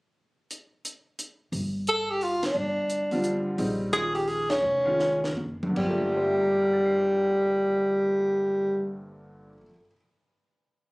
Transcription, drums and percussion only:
0.51 closed hi-hat medium
0.85 closed hi-hat medium
1.19 closed hi-hat medium
1.53 open hi-hat soft
1.87 closed hi-hat soft
2.21 open hi-hat soft
2.43 snare medium
2.43 ride medium
2.90 closed hi-hat medium
3.11 open hi-hat soft
3.24 closed hi-hat soft
3.58 open hi-hat soft
3.93 closed hi-hat medium
4.15 open hi-hat soft
4.28 open hi-hat soft
4.50 snare medium
4.50 ride medium
4.99 snare medium
5.24 snare medium
5.37 high tom medium
5.63 mid tom medium
5.76 kick soft
5.76 crash medium
6.02 cymbal swell soft

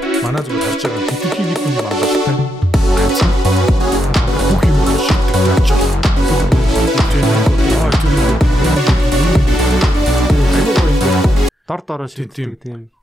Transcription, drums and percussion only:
0.02 closed hi-hat soft
0.14 open hi-hat loud
0.26 closed hi-hat medium
0.38 kick loud
0.38 closed hi-hat soft
0.49 closed hi-hat soft
0.61 open hi-hat loud
0.73 closed hi-hat medium
0.85 kick loud
0.85 closed hi-hat soft
0.97 closed hi-hat soft
1.08 kick loud
1.08 open hi-hat loud
1.20 closed hi-hat medium
1.32 kick loud
1.32 closed hi-hat soft
1.44 closed hi-hat soft
1.56 kick loud
1.56 open hi-hat loud
1.68 closed hi-hat soft
1.79 kick loud
1.79 closed hi-hat medium
1.91 kick medium
1.91 closed hi-hat soft
2.03 kick loud
2.03 open hi-hat loud
2.15 kick loud
2.15 closed hi-hat soft
2.27 high tom medium
2.38 high tom medium
2.62 mid tom medium
2.74 kick loud
2.74 closed hi-hat medium
2.74 crash loud
2.86 closed hi-hat soft
2.97 open hi-hat loud
3.09 closed hi-hat medium
3.21 kick loud
3.21 clap loud
3.21 closed hi-hat medium
3.33 closed hi-hat soft
3.45 open hi-hat loud
3.57 closed hi-hat medium
3.68 kick loud
3.68 closed hi-hat medium
3.80 closed hi-hat soft
3.92 open hi-hat loud
4.04 closed hi-hat medium
4.15 kick loud
4.15 clap loud
4.15 closed hi-hat medium
4.27 closed hi-hat soft
4.39 open hi-hat loud
4.51 closed hi-hat medium
4.63 kick loud
4.63 closed hi-hat medium
4.75 closed hi-hat soft
4.86 open hi-hat loud
4.98 closed hi-hat medium
5.10 kick loud
5.10 clap loud
5.10 closed hi-hat medium
5.22 closed hi-hat soft
5.34 open hi-hat loud
5.46 closed hi-hat medium
5.57 kick loud
5.57 closed hi-hat medium
5.69 closed hi-hat soft
5.81 open hi-hat loud
5.93 closed hi-hat medium
6.04 kick loud
6.04 clap loud
6.04 closed hi-hat medium
6.16 closed hi-hat soft
6.28 open hi-hat loud
6.40 closed hi-hat medium
6.52 kick loud
6.52 closed hi-hat medium
6.64 closed hi-hat soft
6.75 open hi-hat loud
6.87 closed hi-hat medium
6.99 kick loud
6.99 clap loud
6.99 closed hi-hat medium
7.11 closed hi-hat soft
7.23 open hi-hat loud
7.35 closed hi-hat medium
7.46 kick loud
7.46 closed hi-hat medium
7.58 closed hi-hat soft
7.70 open hi-hat loud
7.82 closed hi-hat soft
7.93 kick loud
7.93 clap loud
7.93 closed hi-hat medium
8.05 closed hi-hat soft
8.17 open hi-hat loud
8.29 closed hi-hat medium
8.41 kick loud
8.41 closed hi-hat medium
8.53 closed hi-hat soft
8.64 open hi-hat loud
8.76 closed hi-hat medium
8.88 kick loud
8.88 clap loud
8.88 closed hi-hat medium
9.00 closed hi-hat soft
9.12 open hi-hat loud
9.23 closed hi-hat soft
9.35 kick loud
9.35 closed hi-hat soft
9.47 closed hi-hat soft
9.59 open hi-hat loud
9.71 closed hi-hat soft
9.82 kick loud
9.82 clap loud
9.82 closed hi-hat soft
9.94 closed hi-hat soft
10.06 open hi-hat loud
10.18 closed hi-hat medium
10.30 kick loud
10.30 closed hi-hat medium
10.42 closed hi-hat soft
10.53 open hi-hat loud
10.65 closed hi-hat medium
10.77 kick loud
10.77 clap loud
10.77 closed hi-hat soft
10.89 closed hi-hat soft
11.01 open hi-hat loud
11.12 closed hi-hat soft
11.24 kick loud
11.24 closed hi-hat medium
11.36 closed hi-hat soft

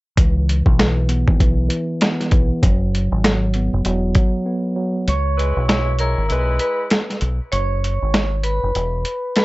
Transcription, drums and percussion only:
0.18 kick loud
0.18 closed hi-hat loud
0.50 closed hi-hat medium
0.66 kick medium
0.79 snare loud
0.79 snare medium
0.79 closed hi-hat loud
1.09 closed hi-hat medium
1.28 kick medium
1.40 kick medium
1.40 closed hi-hat medium
1.70 closed hi-hat medium
2.01 snare loud
2.01 snare medium
2.01 closed hi-hat medium
2.20 snare soft
2.20 closed hi-hat soft
2.31 kick loud
2.31 closed hi-hat medium
2.63 kick loud
2.63 closed hi-hat loud
2.95 closed hi-hat medium
3.24 snare loud
3.24 snare medium
3.24 closed hi-hat medium
3.54 closed hi-hat medium
3.85 closed hi-hat medium
4.15 kick loud
4.15 closed hi-hat medium
5.08 closed hi-hat loud
5.39 closed hi-hat medium
5.69 snare loud
5.69 snare medium
5.69 closed hi-hat loud
5.99 closed hi-hat medium
6.30 closed hi-hat medium
6.60 closed hi-hat medium
6.91 snare loud
6.91 snare medium
6.91 closed hi-hat medium
7.10 snare soft
7.10 closed hi-hat soft
7.21 closed hi-hat medium
7.52 closed hi-hat loud
7.84 closed hi-hat medium
8.14 snare loud
8.14 snare medium
8.14 closed hi-hat medium
8.43 closed hi-hat medium
8.75 closed hi-hat medium
9.05 closed hi-hat medium
9.36 snare loud
9.36 snare medium
9.36 closed hi-hat medium

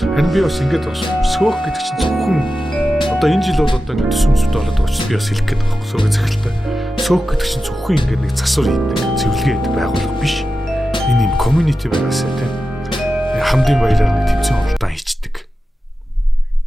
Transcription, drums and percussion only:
0.02 brush sweep soft
1.02 brush sweep soft
1.02 snare soft
1.02 hi-hat pedal medium
2.01 brush sweep soft
2.01 snare soft
3.01 brush sweep soft
3.01 snare soft
3.01 hi-hat pedal medium
3.67 snare soft
3.99 brush sweep soft
4.99 brush sweep soft
4.99 snare soft
4.99 hi-hat pedal medium
5.98 brush sweep soft
5.98 snare soft
6.98 brush sweep soft
6.98 snare soft
6.98 hi-hat pedal medium
7.97 brush sweep soft
7.97 snare soft
8.96 brush sweep soft
8.96 snare soft
8.96 hi-hat pedal soft
9.95 brush sweep soft
9.95 snare soft
10.94 brush sweep soft
10.94 snare medium
10.94 hi-hat pedal medium
11.93 brush sweep soft
11.93 snare soft
12.92 brush sweep soft
12.92 snare medium
12.92 hi-hat pedal medium
13.91 brush sweep soft

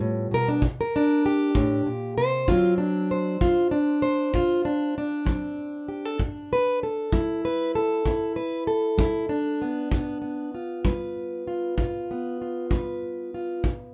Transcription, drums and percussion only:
0.62 kick medium
1.55 kick medium
2.48 kick medium
3.41 kick medium
4.34 kick medium
5.27 kick medium
6.19 kick medium
7.12 kick medium
8.05 kick medium
8.99 kick medium
9.92 kick medium
10.85 kick medium
11.78 kick medium
12.71 kick medium
13.64 kick medium

